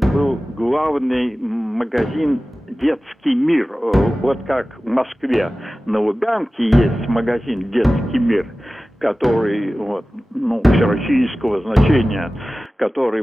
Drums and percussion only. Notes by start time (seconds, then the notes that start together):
0.02 frame drum
0.86 frame drum
1.14 frame drum
1.98 frame drum
2.25 frame drum
2.53 frame drum
2.81 frame drum
3.94 frame drum
4.49 frame drum
5.34 frame drum
6.72 frame drum
7.57 frame drum
7.84 frame drum
8.40 frame drum
9.24 frame drum
10.65 frame drum
11.48 frame drum
11.76 frame drum
12.33 frame drum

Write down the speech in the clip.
был главный магазин детский мир. Вот как в Москве на Лубянке есть магазин «Детский мир», который вот, ну, всероссийского значения, который